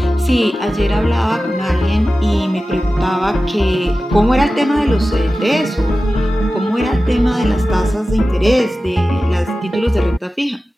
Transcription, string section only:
\new Staff \with { instrumentName = "String section" } { \time 4/4 \key des \lydian \tempo 4 = 117 << { <des' c''' ees'''>1~ | <des' c''' ees'''>1 | <a' gis'' ees'''>1~ | <a' gis'' ees'''>1 |
<f f' aes'>1 | } \\ { f''1~ | f''1~ | f''1~ | f''1 |
bes1 | } >> }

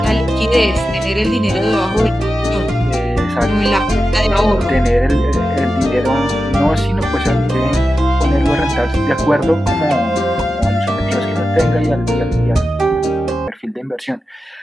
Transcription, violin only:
\new Staff \with { instrumentName = "Violin" } { \time 4/4 \key f \major \tempo 4 = 125 e''8 ees''4 e''8 r4 g''4 | f''8 ees''4 f''8 r4 g''4 | f''8 ees''4 f''8 r4 f''4 | ees''8 d''4 f''8 r8 g''8 f''8 ees''8 |
e''8 f''8 g''8 aes''8 g''4. r8 | a''8 f''4. f''8 e''4 f''8~ | f''8 r2. r8 | }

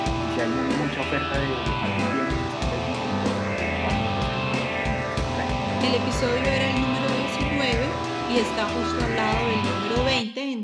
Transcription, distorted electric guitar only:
\new Staff \with { instrumentName = "Distorted electric guitar" } { \time 4/4 \key e \minor \tempo 4 = 94 <e e' g' b'>8 e'8 b'8 e'8 g'8 b'8 e'8 g'8 | e,8 g8 c''8 g8 g'8 c''8 g8 g'8 | e,8 g8 c''8 g8 g'8 c''8 g8 g'8 | e8 e'8 b'8 e'8 g'8 b'8 e'8 g'8 | }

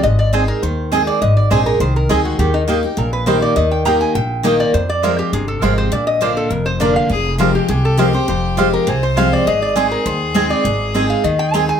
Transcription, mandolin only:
\new Staff \with { instrumentName = "Mandolin" } { \time 4/4 \key aes \lydian \tempo 4 = 203 r4 <c' aes' ees'' aes''>8 r4. <c' aes' ees'' aes''>8 r8 | r4 <c' aes' ees'' aes''>8 r4. <c' aes' ees'' aes''>8 r8 | r4 <bes g' ees'' g''>8 r4. <bes g' ees'' g''>8 r8 | r4 <bes g' ees'' g''>8 r4. <bes g' ees'' g''>8 r8 |
r4 <aes f' c'' f''>8 r4. <aes f' c'' f''>8 r8 | r4 <bes f' d'' bes''>8 r4. <bes f' d'' bes''>8 r8 | r4 <aes f' c'' f''>8 r4. <aes f' c'' f''>8 r8 | r4 <aes f' c'' f''>8 r4. <aes f' c'' f''>8 r8 |
r4 <c' aes' ees'' aes''>8 r4. <c' aes' ees'' aes''>8 r8 | r4 <c' aes' ees'' aes''>8 r4. <c' aes' ees'' aes''>8 r8 | }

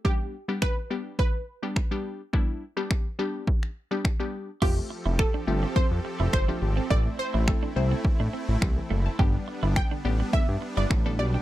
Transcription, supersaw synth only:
\new Staff \with { instrumentName = "Supersaw synth" } { \time 4/4 \key g \mixolydian \tempo 4 = 105 << { r1 | r1 | <f a'>1 | r1 |
<b d'>1 | } \\ { r1 | r1 | c'1~ | c'1 |
r1 | } >> }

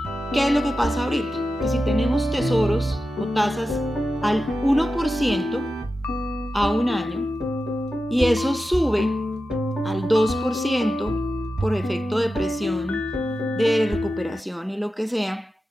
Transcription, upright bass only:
\new Staff \with { instrumentName = "Upright bass" } { \clef bass \time 11/8 \key g \major \tempo 4 = 115 g,,4. d,4. c,4. c,4 | d,4. a,,4. g,,4. d,4 | g,,4. d,4. a,,4. e,4 | d,4. a,,4. e,4. b,,4 |
g,4. d,4. a,4. e,4 | }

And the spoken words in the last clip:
¿Qué es lo que pasa ahorita? Que si tenemos tesoros o tasas al 1% a un año y eso sube al 2% por efecto de presión, de recuperación y lo que sea,